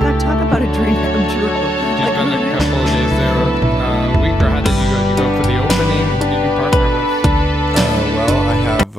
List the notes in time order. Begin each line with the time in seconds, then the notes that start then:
Already playing: E3 A3 D4 E4 G4
0.00 C#2 A4
0.27 A3
0.51 D2 D3 F#3 F#4 A4 C#5
0.79 A3
1.04 C#5
1.30 A4
1.56 C#5
1.82 A3
2.08 C#5
2.34 A3
2.59 D2 D4 E4 B4, snare
2.85 A3, snare
3.11 C#2 E4
3.36 B3, high tom
3.62 B1 E4, mid tom
3.88 A3
4.14 F#1 E4, floor tom
4.40 A3, floor tom
4.65 G1 G3 D4 G4 B4, kick, closed hi-hat, crash
5.17 B3 D4, closed hi-hat
5.43 G1, closed hi-hat
5.69 G1 B3 D4 B4, snare, closed hi-hat
6.21 D4, closed hi-hat
6.72 A4 B4, kick, closed hi-hat
7.24 D2 D4, kick, closed hi-hat
7.76 D5, snare, closed hi-hat
8.27 F#1 D4, closed hi-hat
8.79 G1 G3 G4 B4 D5 F#5, kick, closed hi-hat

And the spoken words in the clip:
God, talk about a dream come true. Did you like, spend a knew? couple of days there uh, a week, or how did you go? Did you go for the opening? Who did you partner with? Uh, well, I have